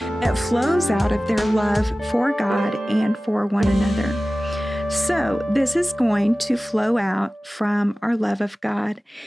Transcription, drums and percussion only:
0.25 kick, closed hi-hat
0.62 closed hi-hat
1.00 kick, closed hi-hat
1.38 snare, closed hi-hat
1.75 kick, closed hi-hat
3.63 kick, crash

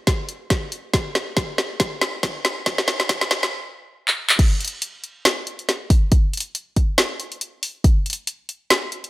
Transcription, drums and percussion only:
0.07 kick, snare, closed hi-hat
0.29 closed hi-hat
0.50 kick, snare, closed hi-hat
0.72 closed hi-hat
0.94 kick, snare, closed hi-hat
1.15 snare, closed hi-hat
1.37 kick, snare, closed hi-hat
1.58 snare, closed hi-hat
1.80 kick, snare, closed hi-hat
2.01 snare, closed hi-hat
2.23 kick, snare, closed hi-hat
2.45 snare, closed hi-hat
2.66 kick, snare, closed hi-hat
2.78 snare
2.88 snare, closed hi-hat
3.00 snare
3.09 kick, snare, closed hi-hat
3.21 snare
3.31 snare, closed hi-hat
3.43 snare
4.08 clap
4.29 clap
4.39 kick, closed hi-hat, crash
4.61 closed hi-hat
4.65 closed hi-hat
4.68 closed hi-hat
4.82 closed hi-hat
5.04 closed hi-hat
5.25 snare, closed hi-hat
5.47 closed hi-hat
5.59 closed hi-hat
5.69 snare, closed hi-hat
5.90 kick, open hi-hat
6.12 kick, closed hi-hat
6.33 closed hi-hat
6.37 closed hi-hat
6.40 closed hi-hat
6.55 closed hi-hat
6.76 kick, closed hi-hat
6.98 snare, closed hi-hat
7.20 closed hi-hat
7.32 closed hi-hat
7.41 closed hi-hat
7.63 open hi-hat
7.84 kick, closed hi-hat
8.06 closed hi-hat
8.10 closed hi-hat
8.13 closed hi-hat
8.27 closed hi-hat
8.49 closed hi-hat
8.70 snare, closed hi-hat
8.92 closed hi-hat
9.04 closed hi-hat

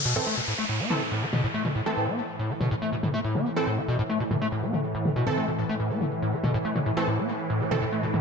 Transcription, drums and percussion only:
0.05 closed hi-hat
0.27 closed hi-hat
0.37 closed hi-hat
0.48 closed hi-hat
0.59 closed hi-hat
0.69 closed hi-hat
0.80 closed hi-hat
0.90 mid tom
1.12 closed hi-hat
1.22 closed hi-hat
1.33 closed hi-hat, mid tom
1.44 closed hi-hat
1.54 closed hi-hat
1.65 mid tom
1.75 closed hi-hat
1.97 closed hi-hat
2.07 closed hi-hat
2.18 closed hi-hat
2.29 closed hi-hat
2.39 closed hi-hat
2.50 closed hi-hat
2.61 closed hi-hat, mid tom
2.71 closed hi-hat
2.82 closed hi-hat
2.93 closed hi-hat
3.03 closed hi-hat, mid tom
3.24 closed hi-hat
3.35 closed hi-hat, mid tom
3.46 closed hi-hat
3.56 closed hi-hat
3.67 closed hi-hat
3.78 closed hi-hat
3.88 closed hi-hat
3.99 closed hi-hat
4.10 closed hi-hat
4.20 closed hi-hat
4.31 closed hi-hat, mid tom
4.42 closed hi-hat
4.52 closed hi-hat
4.63 closed hi-hat
4.73 closed hi-hat, mid tom
4.84 closed hi-hat
4.95 closed hi-hat
5.05 closed hi-hat, mid tom
5.16 closed hi-hat
5.27 closed hi-hat, mid tom
5.37 closed hi-hat
5.48 closed hi-hat
5.58 closed hi-hat
5.69 closed hi-hat
5.80 closed hi-hat
5.90 closed hi-hat
6.01 closed hi-hat, mid tom
6.12 closed hi-hat
6.22 closed hi-hat
6.33 closed hi-hat
6.44 closed hi-hat, mid tom
6.54 closed hi-hat
6.65 closed hi-hat
6.76 closed hi-hat, mid tom
6.86 closed hi-hat
7.07 closed hi-hat
7.18 closed hi-hat
7.29 closed hi-hat
7.39 closed hi-hat
7.50 closed hi-hat
7.61 closed hi-hat
7.71 closed hi-hat, mid tom
7.93 closed hi-hat
8.03 closed hi-hat
8.14 closed hi-hat, mid tom

